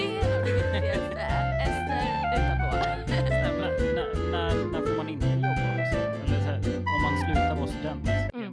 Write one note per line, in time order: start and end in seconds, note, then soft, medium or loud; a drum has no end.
0.00 0.21 A2 medium
0.00 0.11 G4 medium
0.09 0.25 A4 medium
0.21 0.57 G2 medium
0.21 0.34 E3 medium
0.21 0.34 G3 medium
0.21 0.34 C4 loud
0.21 0.34 E4 medium
0.21 0.34 A4 loud
0.21 0.45 C5 medium
0.44 0.58 C4 soft
0.44 0.58 E4 medium
0.44 0.58 A4 medium
0.44 0.61 B4 medium
0.57 0.92 F2 medium
0.57 0.79 F3 medium
0.57 0.79 C4 medium
0.57 0.79 D4 medium
0.57 0.79 A4 medium
0.57 0.80 C5 medium
0.81 0.96 C#5 medium
0.93 1.28 D2 medium
0.93 1.05 F3 medium
0.93 1.05 C4 medium
0.93 1.05 D4 medium
0.93 1.05 A4 medium
0.93 1.17 D5 medium
1.16 1.31 E5 medium
1.29 1.64 C2 medium
1.29 1.50 F3 medium
1.29 1.50 C4 medium
1.29 1.51 D4 medium
1.29 1.51 A4 medium
1.29 1.51 F5 medium
1.52 1.67 E5 medium
1.64 1.99 E2 medium
1.64 1.76 F3 medium
1.64 1.76 C4 medium
1.64 1.76 D4 medium
1.64 1.77 A4 medium
1.64 1.87 G5 loud
1.87 2.00 C4 soft
1.87 2.01 D4 medium
1.87 2.00 A4 medium
1.87 2.04 G#5 loud
2.01 2.35 D2 medium
2.01 2.22 D3 medium
2.01 2.22 F3 medium
2.01 2.22 C4 medium
2.01 2.22 D4 medium
2.01 2.22 A4 medium
2.01 2.25 A5 loud
2.24 2.38 F5 loud
2.35 2.70 C2 medium
2.35 2.47 D3 medium
2.35 2.47 F3 medium
2.35 2.47 C4 loud
2.35 2.47 D4 medium
2.35 2.47 A4 loud
2.35 2.58 G5 loud
2.59 2.74 F#5 medium
2.71 3.06 A1 medium
2.71 2.92 D3 medium
2.71 2.92 F3 medium
2.71 2.93 C4 medium
2.71 2.93 D4 medium
2.71 2.93 A4 medium
2.71 2.94 F5 medium
2.95 3.11 A4 soft
3.07 3.41 C2 medium
3.07 3.18 D3 medium
3.07 3.19 F3 medium
3.07 3.19 C4 medium
3.07 3.19 D4 medium
3.07 3.19 A4 loud
3.07 3.30 C5 medium
3.30 3.44 C4 soft
3.30 3.43 D4 medium
3.30 3.43 A4 medium
3.30 3.46 E5 loud
3.42 3.77 E2 medium
3.42 3.64 E3 medium
3.42 3.64 B3 medium
3.42 3.64 D4 medium
3.42 3.65 G#4 medium
3.42 3.64 B4 medium
3.42 3.64 D5 medium
3.65 3.80 C5 loud
3.78 3.98 D2 medium
3.78 3.90 E3 medium
3.78 3.90 B3 medium
3.78 3.90 D4 medium
3.78 3.91 G#4 medium
3.78 4.02 B4 medium
3.78 3.90 B4 medium
4.00 4.16 A4 medium
4.00 muted upright bass stroke soft
4.13 4.48 E2 medium
4.13 4.36 E3 medium
4.13 4.36 B3 medium
4.13 4.36 D4 medium
4.13 4.38 G#4 medium
4.13 4.36 G#4 medium
4.13 4.35 B4 medium
4.36 4.53 A4 medium
4.49 4.69 G#2 medium
4.49 4.61 E3 medium
4.49 4.61 B3 medium
4.49 4.62 D4 medium
4.49 4.64 G#4 medium
4.49 4.62 G#4 medium
4.49 4.61 B4 medium
4.63 4.76 F4 medium
4.71 4.86 B3 soft
4.71 4.86 D4 soft
4.71 4.86 G#4 medium
4.71 4.85 G#4 medium
4.71 muted upright bass stroke soft
4.85 5.20 A2 medium
4.85 5.06 E3 medium
4.85 5.06 G3 medium
4.85 5.07 C4 medium
4.85 5.07 E4 medium
4.85 4.99 A4 medium
4.85 5.07 A4 medium
5.20 5.55 C3 medium
5.20 5.32 E3 medium
5.20 5.32 G3 medium
5.20 5.32 C4 medium
5.20 5.32 E4 medium
5.20 5.33 A4 medium
5.43 5.76 G5 loud
5.56 5.91 B2 medium
5.56 5.77 E3 medium
5.56 5.77 G3 medium
5.56 5.77 C4 medium
5.56 5.78 E4 medium
5.56 5.78 A4 medium
5.78 5.95 E5 medium
5.91 6.26 A2 medium
5.91 6.03 E3 medium
5.91 6.03 G3 medium
5.91 6.03 C4 medium
5.91 6.03 E4 medium
5.91 6.04 A4 medium
5.91 6.15 D5 medium
6.13 6.28 C4 medium
6.13 6.27 E4 medium
6.13 6.27 A4 medium
6.27 6.62 G2 medium
6.27 6.48 D3 medium
6.27 6.48 F3 medium
6.27 6.49 B3 medium
6.27 6.49 D4 medium
6.27 6.49 G4 medium
6.62 6.97 F#2 medium
6.62 6.74 D3 medium
6.62 6.75 F3 medium
6.62 6.75 B3 medium
6.62 6.75 D4 medium
6.62 6.75 G4 loud
6.87 7.23 B5 loud
6.98 7.33 F2 medium
6.98 7.20 D3 medium
6.98 7.20 F3 medium
6.98 7.20 B3 medium
6.98 7.21 D4 medium
6.98 7.21 G4 medium
7.22 7.35 G5 loud
7.33 7.68 E2 loud
7.33 7.46 D3 medium
7.33 7.46 F3 medium
7.33 7.46 B3 medium
7.33 7.46 D4 medium
7.33 7.46 G4 loud
7.33 7.48 F5 loud
7.56 7.70 B3 medium
7.56 7.70 D4 medium
7.56 7.70 G4 medium
7.69 8.03 D2 medium
7.69 7.90 D3 medium
7.69 7.91 F3 medium
7.69 7.91 C4 medium
7.69 7.91 D4 medium
7.69 7.91 A4 medium
8.04 8.30 G1 medium
8.04 8.17 D3 medium
8.04 8.17 F3 medium
8.04 8.17 C4 medium
8.04 8.17 D4 medium
8.04 8.17 A4 loud
8.04 8.27 E5 medium